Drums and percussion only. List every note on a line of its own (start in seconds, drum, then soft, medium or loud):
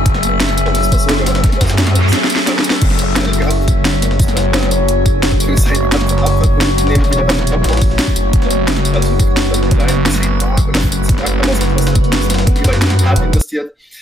0.06 kick loud
0.06 closed hi-hat medium
0.06 closed hi-hat loud
0.14 snare soft
0.23 closed hi-hat medium
0.23 tambourine medium
0.40 snare loud
0.40 closed hi-hat medium
0.49 snare medium
0.57 closed hi-hat medium
0.57 tambourine medium
0.66 snare medium
0.75 closed hi-hat medium
0.75 open hi-hat medium
0.92 kick loud
0.92 closed hi-hat medium
0.92 tambourine medium
1.09 snare loud
1.09 closed hi-hat medium
1.09 closed hi-hat loud
1.18 snare soft
1.26 snare loud
1.26 snare soft
1.26 closed hi-hat medium
1.26 tambourine medium
1.35 snare loud
1.35 closed hi-hat medium
1.44 kick loud
1.44 snare loud
1.44 closed hi-hat medium
1.44 closed hi-hat loud
1.52 snare soft
1.52 closed hi-hat soft
1.52 tambourine soft
1.61 kick medium
1.61 snare loud
1.61 closed hi-hat medium
1.61 tambourine medium
1.70 snare loud
1.70 closed hi-hat medium
1.78 snare loud
1.78 closed hi-hat medium
1.87 snare loud
1.87 snare medium
1.87 closed hi-hat medium
1.95 closed hi-hat medium
1.95 tambourine medium
2.13 snare medium
2.13 closed hi-hat medium
2.13 closed hi-hat loud
2.24 snare medium
2.30 closed hi-hat medium
2.30 tambourine medium
2.36 snare medium
2.47 snare medium
2.47 snare loud
2.47 closed hi-hat loud
2.47 closed hi-hat medium
2.56 snare medium
2.56 closed hi-hat soft
2.64 closed hi-hat medium
2.64 tambourine medium
2.70 snare loud
2.70 tambourine soft
2.82 kick loud
2.82 closed hi-hat loud
2.82 closed hi-hat medium
2.82 crash medium
2.90 snare soft
2.99 closed hi-hat medium
2.99 tambourine medium
3.16 snare loud
3.16 closed hi-hat loud
3.16 closed hi-hat medium
3.25 snare medium
3.33 closed hi-hat medium
3.33 tambourine medium
3.42 snare medium
3.51 closed hi-hat loud
3.51 open hi-hat medium
3.68 kick loud
3.68 closed hi-hat medium
3.68 tambourine medium
3.85 snare loud
3.85 closed hi-hat loud
3.94 snare soft
4.02 snare soft
4.02 closed hi-hat medium
4.02 tambourine medium
4.11 snare medium
4.19 kick loud
4.19 closed hi-hat medium
4.19 closed hi-hat loud
4.28 snare soft
4.28 closed hi-hat soft
4.28 tambourine soft
4.37 snare loud
4.37 closed hi-hat medium
4.37 tambourine medium
4.54 snare loud
4.54 closed hi-hat medium
4.54 closed hi-hat loud
4.63 snare medium
4.71 closed hi-hat medium
4.71 tambourine medium
4.88 closed hi-hat medium
5.06 kick loud
5.06 closed hi-hat medium
5.06 tambourine medium
5.23 snare loud
5.23 closed hi-hat medium
5.32 kick medium
5.32 closed hi-hat soft
5.40 closed hi-hat medium
5.40 tambourine medium
5.57 kick loud
5.57 closed hi-hat medium
5.66 snare soft
5.75 closed hi-hat medium
5.75 tambourine medium
5.92 snare loud
5.92 closed hi-hat medium
6.01 snare medium
6.09 closed hi-hat medium
6.09 tambourine medium
6.18 snare medium
6.26 closed hi-hat medium
6.26 open hi-hat medium
6.44 kick loud
6.44 closed hi-hat medium
6.44 tambourine medium
6.61 snare loud
6.61 closed hi-hat medium
6.61 closed hi-hat loud
6.70 snare soft
6.78 snare soft
6.78 closed hi-hat medium
6.78 tambourine medium
6.87 snare medium
6.95 kick loud
6.95 closed hi-hat medium
7.04 snare soft
7.04 closed hi-hat soft
7.04 tambourine soft
7.13 closed hi-hat medium
7.13 tambourine medium
7.30 snare loud
7.30 closed hi-hat medium
7.38 snare medium
7.47 closed hi-hat medium
7.47 tambourine medium
7.64 snare medium
7.64 closed hi-hat medium
7.69 snare medium
7.69 closed hi-hat medium
7.73 snare medium
7.73 closed hi-hat medium
7.77 snare medium
7.77 closed hi-hat medium
7.82 kick loud
7.82 closed hi-hat medium
7.82 open hi-hat medium
7.82 tambourine medium
7.90 snare soft
7.99 snare loud
7.99 closed hi-hat medium
8.07 kick medium
8.16 closed hi-hat medium
8.16 tambourine medium
8.33 kick loud
8.33 closed hi-hat medium
8.42 snare soft
8.51 closed hi-hat medium
8.51 tambourine medium
8.68 snare loud
8.68 closed hi-hat medium
8.68 closed hi-hat loud
8.76 snare medium
8.85 closed hi-hat medium
8.85 tambourine medium
8.94 snare medium
9.02 closed hi-hat medium
9.02 open hi-hat medium
9.20 kick loud
9.20 closed hi-hat medium
9.20 tambourine medium
9.37 snare loud
9.37 closed hi-hat loud
9.37 closed hi-hat medium
9.45 snare soft
9.54 snare soft
9.54 closed hi-hat medium
9.54 tambourine medium
9.63 snare medium
9.71 kick loud
9.71 closed hi-hat medium
9.80 snare soft
9.80 closed hi-hat soft
9.80 tambourine soft
9.88 snare loud
9.88 closed hi-hat medium
9.88 tambourine medium
10.06 snare loud
10.06 closed hi-hat medium
10.14 snare medium
10.23 closed hi-hat medium
10.23 tambourine medium
10.40 closed hi-hat medium
10.57 kick loud
10.57 closed hi-hat medium
10.57 tambourine medium
10.75 snare loud
10.75 closed hi-hat loud
10.75 closed hi-hat medium
10.83 kick medium
10.83 closed hi-hat soft
10.92 closed hi-hat medium
10.92 tambourine medium
11.09 kick loud
11.09 closed hi-hat medium
11.09 closed hi-hat loud
11.18 snare soft
11.26 closed hi-hat medium
11.26 tambourine medium
11.44 snare loud
11.44 closed hi-hat medium
11.44 closed hi-hat loud
11.52 snare medium
11.61 snare loud
11.61 closed hi-hat medium
11.61 tambourine medium
11.70 closed hi-hat soft
11.78 closed hi-hat medium
11.87 snare loud
11.87 closed hi-hat medium
11.95 kick loud
11.95 closed hi-hat medium
11.95 closed hi-hat soft
11.95 tambourine medium
12.04 closed hi-hat medium
12.13 snare loud
12.13 closed hi-hat loud
12.13 closed hi-hat medium
12.21 snare soft
12.30 snare medium
12.30 snare soft
12.30 closed hi-hat medium
12.30 tambourine medium
12.34 snare medium
12.34 closed hi-hat medium
12.38 snare loud
12.38 closed hi-hat medium
12.47 kick loud
12.47 closed hi-hat medium
12.47 closed hi-hat loud
12.56 snare soft
12.56 closed hi-hat soft
12.56 tambourine soft
12.64 kick medium
12.64 snare loud
12.64 closed hi-hat medium
12.64 tambourine medium
12.73 snare loud
12.73 closed hi-hat medium
12.82 snare loud
12.82 closed hi-hat medium
12.82 closed hi-hat loud
12.90 snare loud
12.90 snare medium
12.90 closed hi-hat medium
12.99 closed hi-hat medium
12.99 tambourine medium
13.16 closed hi-hat medium
13.16 closed hi-hat loud
13.33 kick loud
13.33 closed hi-hat medium
13.33 tambourine medium